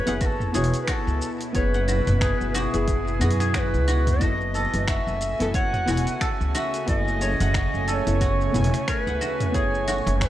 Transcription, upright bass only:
0.07 F#1
0.55 E1
1.07 C#2
1.54 F#1
2.07 F#1
2.40 F#1
2.74 F#1
3.21 F#2
3.74 C#2
4.21 F#1
4.74 F#1
5.07 F#1
5.41 F#1
5.88 E1
6.41 C#2
6.88 F#1
7.40 F#1
7.74 F#1
8.07 F#1
8.54 E1
9.07 C#2
9.54 F#1
10.06 F#1

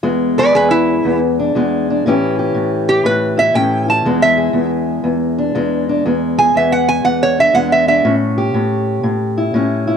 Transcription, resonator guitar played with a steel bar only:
0.38 B4 D5
0.55 G#4 B4
0.71 E4
2.89 G4
3.06 B4
3.39 E5
3.55 G5
3.90 A5
4.22 E5
6.39 G#5
6.57 E5
6.72 F#5
6.89 G#5
7.05 F#5
7.23 C#5
7.40 E5
7.55 F#5
7.72 E5
7.88 E5

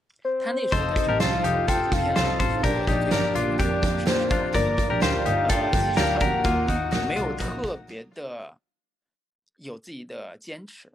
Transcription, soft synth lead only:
0.25 C5
0.72 D#5
1.21 F5
1.69 G5
1.93 F5
2.40 F5
2.64 D5
2.89 D5
4.08 C5
4.55 D5
5.02 F5
5.50 G5
5.97 F5
6.22 F#5

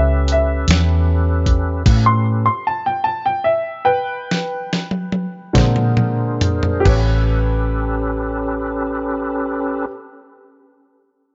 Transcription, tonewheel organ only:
Already playing: C#4 G4 A4 B4
1.85 C#4 G4 A4 B4
5.54 D4 G#4 A#4 C5
6.86 C#4 G4 A4 B4

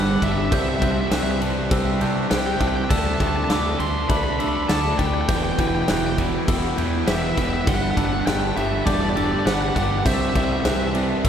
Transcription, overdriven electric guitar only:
Already playing: G2 D3 G3
0.21 G2 D3 G3
0.51 C3 G3 C4
0.81 C3 G3 C4
1.11 C3 G3 C4
1.40 C3 G3 C4
1.70 C3 G3 C4
2.00 C3 G3 C4
2.30 C3 G3 C4
2.60 C3 G3 C4
2.90 D3 A3 D4
3.19 D3 A3 D4
3.49 D3 A3 D4
3.79 D3 A3 D4
4.09 D3 A3 D4
4.39 D3 A3 D4
4.69 D3 A3 D4
4.99 D3 A3 D4
5.28 E2 B2 E3
5.58 E2 B2 E3
5.87 E2 B2 E3
6.18 E2 B2 E3
6.47 E2 B2 E3
6.77 E2 B2 E3
7.07 E2 B2 E3
7.37 E2 B2 E3
7.67 G2 D3 G3
7.97 G2 D3 G3
8.27 G2 D3 G3
8.56 G2 D3 G3
8.86 G2 D3 G3
9.16 G2 D3 G3
9.45 G2 D3 G3
9.75 G2 D3 G3
10.05 C3 G3 C4
10.35 C3 G3 C4
10.64 C3 G3 C4
10.94 C3 G3 C4
11.24 C3 G3

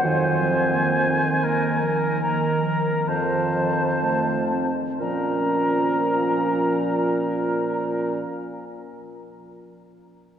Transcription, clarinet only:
0.03 D#3
0.38 F3
0.72 A#3
1.07 C4
1.43 A#3
1.82 F3
2.23 D#3
2.63 F3
3.08 D#3
3.53 F3
4.03 A3
4.53 C4
4.99 C#4

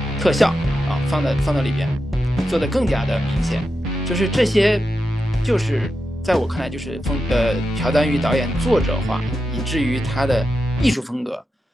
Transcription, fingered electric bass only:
Already playing: C#1
0.41 E1
0.65 C#1
1.91 C#1
2.14 B1
2.39 F#1
2.64 C#1
2.87 C#1
3.36 E1
3.61 E1
3.86 F#1
4.35 A1
5.85 E1
6.34 E1
6.58 E1
7.07 E1
7.32 A1
7.82 E1
8.30 F#1
8.56 E1
8.80 F#1
9.07 A1
9.30 B1
9.80 A1
10.30 B1
10.80 A1

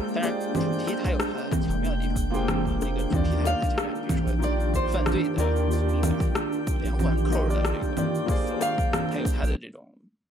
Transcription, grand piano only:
Already playing: A#3 F4 G4 G#4 C5 D5
0.22 A#3 F4 G4 G#4 C5 D5
0.53 A#3 F4 G4 G#4
0.57 C5 D5
2.30 A#3 F4 G4
2.35 G#4 C5 G5
3.10 D#3 A#3 F4
3.15 G4 D5
4.39 D#3 A#3 F4
4.43 G4 D5
5.36 D#3 A#3 F4 G4 D5
5.67 D#3 A#3 F4
5.72 G4 D5
7.30 D#3 A#3 F4 G4 D#5
7.48 D#3 A#3 F4 G4 D5
7.96 D#3 A#3 F4 G4 D5
8.26 A#3 F4 G4 G#4
8.31 C5 D5

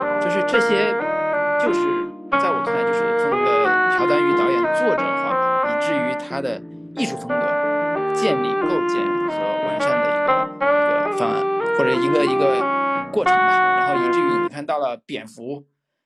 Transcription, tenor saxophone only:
0.03 D4
0.53 A#3
1.01 D#4
1.33 D4
1.67 F4
2.32 C#4
2.66 A#3
3.32 G#4
3.65 F#4
3.98 F4
4.64 D#4
4.97 C#4
5.30 C4
5.64 D4
7.30 D4
7.95 G4
8.61 F4
9.28 D#4
9.79 D4
10.28 C4
10.61 D4
11.06 G#4
11.12 G4
11.60 A#4
11.94 F4
12.27 G4
12.61 C#4
13.26 F#4
13.94 F4

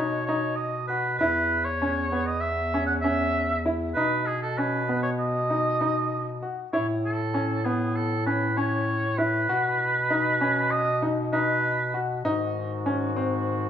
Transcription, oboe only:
Already playing: C#5
0.26 C#5
0.56 D#5
0.88 B4
1.18 B4
1.65 C#5
2.26 D#5
2.40 E5
2.87 F#5
3.02 E5
3.94 B4
4.27 G#4
4.42 A4
4.58 B4
5.03 C#5
5.19 D#5
6.73 C#5
7.05 A4
7.65 G#4
7.96 A4
8.26 B4
8.57 C#5
9.18 B4
10.71 D#5
11.33 B4

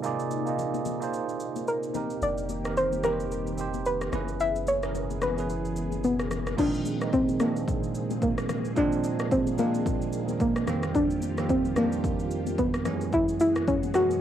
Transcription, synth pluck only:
1.68 A#4
2.23 D5
2.77 C5
3.04 A#4
3.86 B4
4.41 E5
4.68 C#5
5.23 B4
6.04 B3
6.59 D4
7.13 C4
7.41 A#3
8.23 A#3
8.77 D4
9.32 C4
9.59 A#3
10.41 A#3
10.95 D4
11.50 C4
11.77 A#3
12.59 B3
13.14 E4
13.41 E4
13.68 C#4
13.95 F#4

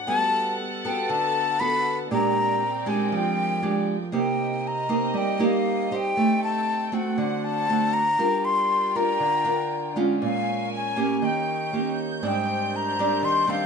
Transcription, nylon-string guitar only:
0.07 G3 B3 F#4 A4
0.85 B3 F#4 A4
1.09 D3
1.60 B3 F#4 A4
2.11 A#2 G#3 D4 G4
2.86 G#3 D4 G4
3.12 F3
3.62 G#3 D4 G4
4.12 C3 A#3 D#4 G4
4.89 A#3 D#4 G4
5.14 G3
5.39 A#3 D#4 G4
5.91 D#4 G4 C5
6.17 A3
6.92 A3 C4 F#4
7.18 D3
7.69 A3 C4 F#4
8.19 G3 D4 F4 A#4
8.95 D4 F4 A#4
9.20 D3
9.45 D4 F4 A#4
9.96 G#3 C#4 F4
10.22 A#2
10.96 A#3 C#4 G4
11.22 D#3
11.73 A#3 C#4 G4
12.23 G#2 G3 C4 D4
12.99 G3 C4 D4
13.22 D#3
13.47 G3 C4 D4

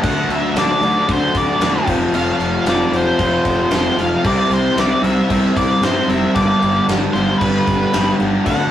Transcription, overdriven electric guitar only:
0.04 D3 A3 D4
0.56 D3 A3 D4
0.82 D3 A3 D4
1.08 D3 A3 D4
1.62 D3 A3 D4
1.88 F2 C3 F3
2.13 F2 C3 F3
2.67 F2 C3 F3
2.93 F2 C3 F3
3.19 F2 C3 F3
3.71 F2 C3 F3
3.97 F2 C3 F3
4.25 C3 G3 C4
4.77 C3 G3 C4
5.04 C3 G3 C4
5.30 C3 G3 C4
5.83 C3 G3 C4
6.08 C3 G3 C4
6.34 G2 D3 G3
6.88 G2 D3 G3
7.14 G2 D3 G3
7.40 G2 D3 G3
7.92 G2 D3 G3
8.19 G2 D3 G3
8.44 D3 A3 D4

